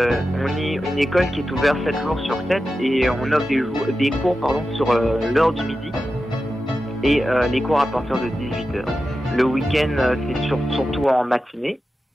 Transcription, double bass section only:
0.10 F#1
0.84 F#1
1.57 F#1
2.30 F#1
3.03 A1
3.76 A1
4.49 A1
5.22 A1
5.95 A1
6.69 A1
7.42 A1
8.15 A1
8.89 D2
9.62 D2
10.35 D2

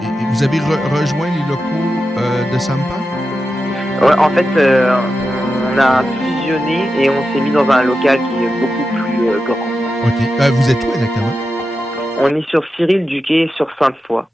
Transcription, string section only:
0.05 F4 C5 A5 C6
3.13 F4 G5
6.20 F4 A5
9.29 D5 A#5 C6

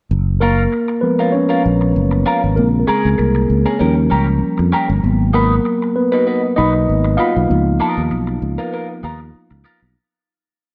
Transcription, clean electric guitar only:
0.41 C#4 F4 A#4
0.72 muted clean electric guitar stroke
0.88 muted clean electric guitar stroke
1.19 C#4 F4 A#4
1.34 muted clean electric guitar stroke
1.49 C#4 F4 A#4
1.64 muted clean electric guitar stroke
1.81 muted clean electric guitar stroke
2.11 muted clean electric guitar stroke
2.26 C#4 F4 A#4
2.43 muted clean electric guitar stroke
2.87 C#4 G#4 A#4
3.18 muted clean electric guitar stroke
3.35 muted clean electric guitar stroke
3.66 C#4 G#4 A#4
3.79 C#4 G4 A#4
3.95 muted clean electric guitar stroke
4.10 C#4 G4 A#4
4.27 muted clean electric guitar stroke
4.58 muted clean electric guitar stroke
4.72 C#4 G4 A#4
4.89 muted clean electric guitar stroke
5.34 D#4 F#4 B4
5.65 muted clean electric guitar stroke
5.82 muted clean electric guitar stroke
6.12 D#4 F#4 B4
6.26 D#4 F#4 B4
6.43 muted clean electric guitar stroke
6.56 D#4 F#4 B4
6.73 muted clean electric guitar stroke
7.04 muted clean electric guitar stroke
7.18 D#4 F#4 B4
7.35 muted clean electric guitar stroke
7.80 B3 F4 A#4
8.11 muted clean electric guitar stroke
8.27 muted clean electric guitar stroke
8.58 B3 F4 A#4
8.72 B3 F4 A#4
8.89 muted clean electric guitar stroke
9.03 B3 F4 A#4
9.20 muted clean electric guitar stroke
9.51 muted clean electric guitar stroke
9.64 B3 F4 A#4

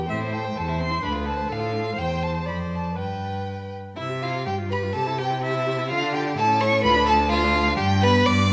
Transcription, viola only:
0.08 C5
0.56 C5
1.02 B4
1.49 A4
1.97 C5
2.46 D5
2.96 B4
3.97 E4
4.09 G4
4.23 E4
4.35 G4
4.47 G4
4.59 F4
4.71 G4
4.83 F4
4.95 G4
5.07 E4
5.19 G4
5.31 E4
5.43 G4
5.54 E4
5.66 G4
5.78 E4
5.90 F4
6.02 D4
6.14 F4
6.26 D4
6.36 E4
6.48 C#4
6.60 E4
6.72 C#4
6.84 F4
6.96 D4
7.08 F4
7.21 D4
7.32 F4
7.44 D4
7.56 F4
7.68 D4
8.03 B3
8.50 B3

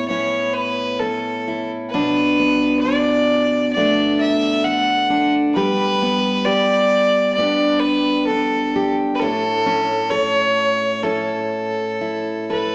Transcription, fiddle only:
0.08 C#5
0.53 B4
0.99 A4
1.90 B4
2.80 D5
3.72 D5
4.20 E5
4.64 F#5
5.55 B4
6.45 D5
7.34 D5
7.79 B4
8.27 A4
9.15 B4
9.20 A4
10.10 C#5
11.03 A4
12.51 B4

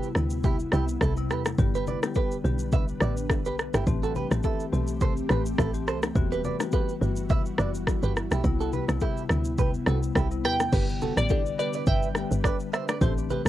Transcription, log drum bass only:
0.16 D2
0.73 C2
1.01 C2
1.30 E2
1.58 G1
2.44 B1
3.01 A1
3.46 B1
3.74 G1
3.87 A1
4.31 A1
4.73 B1
5.30 A1
5.59 A1
5.87 C2
6.16 E1
7.02 G1
7.59 F#1
8.03 G1
8.31 B1
8.44 C2
8.88 C2
9.30 D2
9.87 C2
10.16 C2
10.44 E2
10.73 G1
11.17 A1
11.87 G1
12.31 G1
13.01 A1

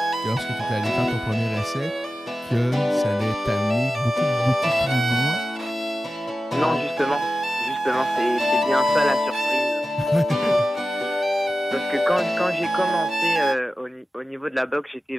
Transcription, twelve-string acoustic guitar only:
Already playing: E3 G#3 B3 E4
0.37 E3 G#3 B3 E4
0.61 E3 G#3 B3 E4
0.85 E2 B2 E3 G#3 B3 E4
1.08 E3 G#3 B3 E4
1.32 E3 G#3 B3 E4
1.54 E3 G#3 B3 E4
2.26 E3 G#3 B3 E4
2.50 E3 G#3 B3 E4
2.72 G2 D3 G3 B3 D4 G4
2.97 G3 B3 D4 G4
3.19 G3 B3 D4 G4
3.45 G3 B3 D4 G4
4.15 G3 B3 D4 G4
4.38 G3 B3 D4 G4
4.62 A2 E3 A3 C#4 E4
4.86 A3 C#4 E4
5.09 E3 A3 C#4 E4
5.33 A3 C#4 E4
6.04 E3 A3 C#4 E4
6.28 A3 C#4 E4
6.51 E2 B2 E3 G#3 B3 E4
6.74 G#3 B3 E4
6.98 E3 G#3 B3 E4
7.22 E3 G#3 B3 E4
7.93 E3 G#3 B3 E4
8.16 E3 G#3 B3 E4
8.40 D3 A3 D4 E4
8.64 A3 D4 E4
8.87 D3 A3 D4 E4
9.10 A3 D4 E4
9.83 D3 A3 D4 E4
10.07 A3 D4 E4
10.30 G2 D3 G3 B3 D4 G4
10.53 G3 B3 D4 G4
10.77 G3 B3 D4 G4
11.00 G3 B3 D4 G4
11.70 G3 B3 D4 G4
11.94 G3 B3 D4 G4
12.17 A2 E3 A3 C#4 E4
12.39 A3 C#4 E4
12.64 E3 A3 C#4 E4
12.88 A3 C#4 E4

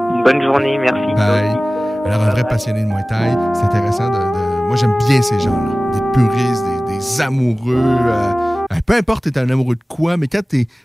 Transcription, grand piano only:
Already playing: G#2 D#3 A#3 C4 G4
0.91 G#3 C4 D#4 G#4
1.48 G#4
1.75 A#4
2.05 C5
2.34 D5
2.62 D#5
2.90 G5
3.17 F2 F3 G#3
3.22 D#4 G5
5.40 A#2 F3
5.45 G#3 C4
5.49 D4 G4
7.72 D#2 D#3 C4 F4
7.77 G4

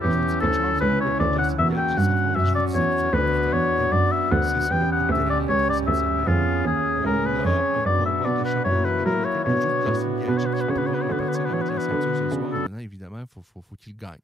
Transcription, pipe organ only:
0.00 E2 B3 C#4 E4
0.43 D2
0.82 C#2
1.21 D2
1.56 A#3 C#4 F#4
1.60 E2
1.98 G2
2.37 F#2
2.75 E2
3.09 B3 D4 F#4
3.13 D2
3.52 E2
3.92 F#2
4.32 D2
4.67 B3 C#4 G4
4.71 E2
5.10 D2
5.50 C#2
5.88 D2
6.23 B3 C#4 G#4
6.28 F2
6.65 D#2
7.06 C#2
7.46 F2
7.81 B3 D4 F#4
7.86 F#2
8.25 B2
8.62 A#3 E4 F#4
8.66 F#2
9.06 F#3
9.42 B3 D4 F#4
9.47 B2
9.88 A2
10.28 B2
10.69 C#3
11.10 D3
11.50 E3
11.92 D3
12.33 C#3

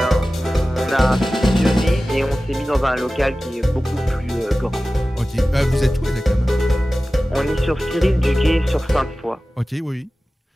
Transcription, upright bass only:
0.11 E2
0.99 B1
1.43 B1
1.87 A1
2.75 E2
3.63 E1
4.51 B1
5.39 E1
6.26 B1
7.14 E1
8.02 B1
8.89 E2

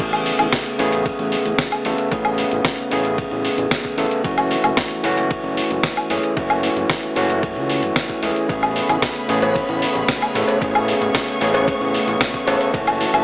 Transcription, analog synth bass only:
0.00 A1
0.39 A1
0.79 A1
1.19 A1
1.46 A1
1.85 A1
2.12 A1
2.52 A1
2.92 A1
3.32 A1
3.58 A1
3.98 A1
4.25 F#1
4.64 F#1
5.04 F#1
5.44 F#1
5.71 F#1
6.10 F#1
6.37 F#1
6.76 F#1
7.16 F#1
7.56 C#2
7.83 F#1
8.23 C#2
8.49 A1
8.89 A1
9.29 A1
9.69 A1
9.95 A1
10.35 A1
10.62 A1
11.01 A1
11.41 A1
11.81 A1
12.07 A1
12.47 A1
12.74 F#1
13.14 F#1

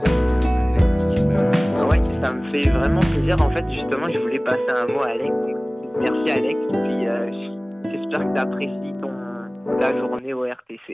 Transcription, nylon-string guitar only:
Already playing: F#4
0.44 F#4
0.81 B4
2.66 E4
3.40 F#4
3.77 F#4
4.08 B4
4.14 A4
4.51 B4
4.88 A4
6.36 A4
6.73 G4
7.84 E4

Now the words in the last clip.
C'est euh, Alex, si je ne m'abuse, qui nous a Ouais, écrit. ça me fait vraiment plaisir. En fait, justement, je voulais passer un mot à Alex. Donc, merci Alex. Puis, euh, j'espère que tu apprécies ton, ta journée au RTC.